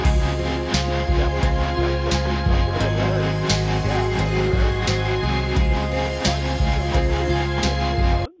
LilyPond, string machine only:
\new Staff \with { instrumentName = "String machine" } { \time 4/4 \key des \major \tempo 4 = 87 << { <aes'' c'''>1~ | <aes'' c'''>1~ | <aes'' c'''>1 | } \\ { <f' c''>1 | <ges' ees''>1 | <f' c''>1 | } >> }